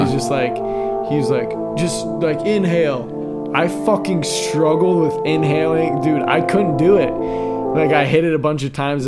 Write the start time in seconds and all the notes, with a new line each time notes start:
Already playing: A#2 A3 A#3 G4
0.09 A3 F4
0.57 G4
1.04 A2 E3 A4
1.55 E4
2.04 D3 F3 A3 E4
3.08 F3 D4
3.65 G3
4.19 F3 A4
5.24 A2 E3 C4 G4
5.75 F4
6.72 E4
7.18 E3 C4 A4
7.65 G4